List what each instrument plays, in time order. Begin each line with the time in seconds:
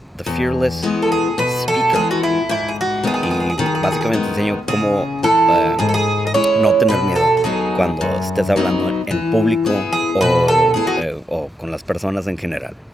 0.26 steel-string acoustic guitar E2
0.82 steel-string acoustic guitar E3 G#3 B3
1.02 bouzouki A4
1.12 bouzouki G#4
1.38 steel-string acoustic guitar B2, bouzouki B4
1.68 bouzouki A4
1.93 steel-string acoustic guitar E3 G#3 B3, bouzouki G#4
2.11 bouzouki F#4
2.23 bouzouki E4
2.49 steel-string acoustic guitar G#2, bouzouki E4
2.68 bouzouki G#4
2.81 bouzouki F#4
3.03 steel-string acoustic guitar D#3 G#3 B3, bouzouki G#4
3.14 bouzouki G#4
3.23 bouzouki G#4
3.31 bouzouki G#4
3.40 bouzouki G#4
3.50 bouzouki G#4
3.58 steel-string acoustic guitar D#3, bouzouki G#4
3.66 bouzouki G#4
3.75 bouzouki G#4
3.83 bouzouki G#4
3.92 bouzouki G#4
4.01 bouzouki G#4
4.13 steel-string acoustic guitar D#3 G#3 B3
4.68 steel-string acoustic guitar C#3, bouzouki G#4
5.23 steel-string acoustic guitar E3 C#4 E4, bouzouki A4
5.79 steel-string acoustic guitar G#2, bouzouki G#4
5.89 bouzouki A4
5.94 bouzouki G#4
6.27 bouzouki D#5
6.34 steel-string acoustic guitar G#3 C#4 E4, bouzouki C#5
6.89 steel-string acoustic guitar B2, bouzouki B4
7.16 bouzouki A4
7.37 bouzouki A4
7.44 steel-string acoustic guitar F#3 B3 D#4, bouzouki G#4
8.01 steel-string acoustic guitar F#2
8.56 steel-string acoustic guitar F#3 B3 D#4
9.11 steel-string acoustic guitar E3
9.66 steel-string acoustic guitar B3 E4 G#4
9.93 bouzouki G#4
10.21 steel-string acoustic guitar B2, bouzouki B4
10.48 bouzouki A4
10.74 steel-string acoustic guitar B3 E4 G#4, bouzouki G#4
10.87 bouzouki F#4